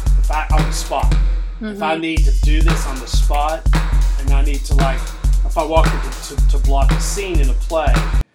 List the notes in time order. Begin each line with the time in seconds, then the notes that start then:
0.06 kick, closed hi-hat, tambourine, shaker
0.24 closed hi-hat, shaker
0.33 closed hi-hat, tambourine
0.50 kick, closed hi-hat, shaker
0.59 snare, clap, closed hi-hat, tambourine, shaker
0.76 closed hi-hat, shaker
0.85 closed hi-hat, tambourine
1.03 kick, closed hi-hat, shaker
1.12 kick, snare
2.17 kick, closed hi-hat, crash, tambourine, shaker
2.35 shaker
2.43 kick, closed hi-hat, tambourine, shaker
2.61 kick, closed hi-hat, shaker
2.70 snare, clap, closed hi-hat, tambourine, shaker
2.87 shaker
2.96 closed hi-hat, tambourine, shaker
3.14 kick, closed hi-hat, shaker
3.22 closed hi-hat, shaker
3.40 shaker
3.49 closed hi-hat, tambourine, shaker
3.66 kick, closed hi-hat, shaker
3.75 snare, clap, closed hi-hat, tambourine, shaker
3.93 kick, shaker
4.01 open hi-hat, tambourine
4.19 closed hi-hat, shaker
4.28 kick, closed hi-hat, tambourine, shaker
4.45 shaker
4.54 closed hi-hat, tambourine, shaker
4.71 kick, closed hi-hat, shaker
4.80 snare, clap, closed hi-hat, tambourine, shaker
4.98 shaker
5.07 closed hi-hat, tambourine, shaker
5.24 kick, closed hi-hat, shaker
5.33 closed hi-hat, shaker
5.50 shaker
5.59 closed hi-hat, tambourine, shaker
5.76 kick, closed hi-hat, shaker
5.85 snare, clap, closed hi-hat, tambourine, shaker
6.03 shaker
6.12 open hi-hat, tambourine
6.30 closed hi-hat, shaker
6.38 kick, closed hi-hat, tambourine, shaker
6.56 shaker
6.64 kick, closed hi-hat, tambourine, shaker
6.82 kick, closed hi-hat, shaker
6.91 snare, clap, closed hi-hat, tambourine, shaker
7.09 shaker
7.17 closed hi-hat, tambourine, shaker
7.35 kick, closed hi-hat, shaker
7.43 closed hi-hat, shaker
7.61 shaker
7.70 closed hi-hat, tambourine, shaker
7.87 kick, closed hi-hat, shaker
7.96 snare, clap, closed hi-hat, tambourine, shaker
8.14 kick, shaker